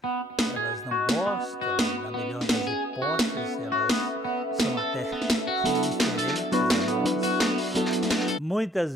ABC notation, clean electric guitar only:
X:1
M:4/4
L:1/8
Q:"Swing 16ths" 1/4=171
K:C#phr
V:1 name="Clean electric guitar"
B, z B, G z F z B, | z F B, z B, z B, G | z F z B, z F B, z | B, z B, A z B, z F |
B, z B, A z F z B, | z F B, z B, z B, A |]